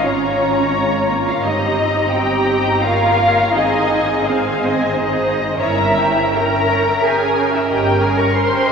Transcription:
Already playing: G#1 C#4 C#5
0.01 C#4 F4 C#5 A#5
0.38 F4
0.73 G#3
1.09 A#3
1.28 F4 F5
1.44 G1 C4 D#4 G4 D#5 A#5
2.13 D#4 G4 D#5 G5
2.48 D#4
2.83 A#3 F4 A#4 C#5 F5
3.21 C#5
3.54 G#1 C4 D#4 G#4 D#5 G#5
3.91 C4
4.25 C4 C5 F5 G#5
4.62 D#5
4.93 D#4 G#4 C5 D#5
5.59 G1 C#4 E4 A#4 C#5 E5 A#5
5.78 E5
5.99 G5
6.17 A#5
6.34 A#4 G5 A#5
6.54 E5
6.70 C#5
6.89 E5
7.04 G#4 G5 G#5
7.21 A#5
7.38 G5
7.53 E4 E5
7.70 G1 G4 D#5 G5
7.86 G5
8.03 G#4 G#5 A#5
8.18 A#4 A#5 C#6
8.34 C5 A#5 C6
8.50 G5
8.67 D#5

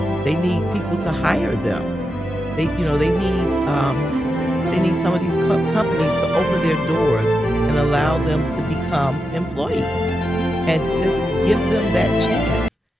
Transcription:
Already playing: G1 G2 G3 E4 G4 C5 E5
0.45 G1 G2 A3 G4 B4
0.72 G3 F4 F5
1.01 C2 C3 E4 C5 E5
1.28 D4 D5
1.55 F1 F2 C4 C5
1.95 B3 B4
2.10 G1 G2 B3 B4 E5
2.51 E4 E5
2.64 B1 B2 D4 D5
2.90 A4 A5
3.16 C2 C3 G4 C5 G5
3.42 E4 E5
3.68 D2 D3 D4 B4 D5
4.09 C4 C5
4.22 E1 E2 C4 A4 C5
4.63 F4 F5
4.76 E4 E5
5.30 E1 E2 G4 G5
5.65 A#4 A#5
5.83 E1 E2 C5
6.01 D5 D6
6.08 A#4
6.36 F1 F2 A4 C5 C6
6.89 A1 A2 A4 C5 A5
7.17 A4 A5
7.42 A#1 A#2 G4 D5 G5
7.71 F4 F5
7.97 C2 C3 E4 C5 E5
8.39 E4 E5
8.53 F1 F2 F4 A4 F5
9.12 C2
9.40 D2
9.67 F1 F2 A3 A4 F5
9.74 E5
9.80 C4 C5 F5
9.96 A3 A4
10.08 C4 C5 A5
10.21 A3 F4 A4 G5
10.37 C4 C5
10.51 A3 A4
10.63 C4 C5 F5
10.75 E1 E2 E4 G4 C5
10.91 C4 E4
11.03 E4 G4
11.17 C4 E4
11.27 F1 F2 A3 A4
11.43 C4 C5
11.53 A3 F4 A4 D5
11.69 C4 C5
11.80 A1 A2 C4 E4 A4 E5
12.23 G5
12.34 A#1 A#2 D4 F4 F5
12.48 E5

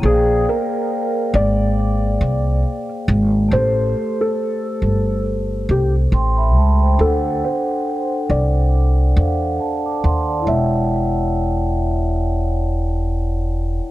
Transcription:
0.00 A#1 A#3 G#4 C5
0.05 G#4 D5 F5
0.14 G5
0.49 A#4
1.34 G#1 D5
2.21 C2
3.08 G#1
3.49 A1 A3 G4
3.53 A4 C5
4.21 A4
4.82 G1
5.69 C2 G4
6.12 A1 G5 C6
6.37 E5 B5
6.55 C#2 E5 A5
6.82 C5 G5
6.97 D2 D4 A4
7.02 C5 F#5
7.44 C5
8.30 C2 D5
9.16 E2 D4 A4 C5 F5
9.26 F#5
9.60 D5 A5
9.86 A5 D6
10.03 D#2 F#5 C6
10.27 D5 A5
10.40 E4
10.45 E1 C#5 E5
10.49 F#5
10.54 G5

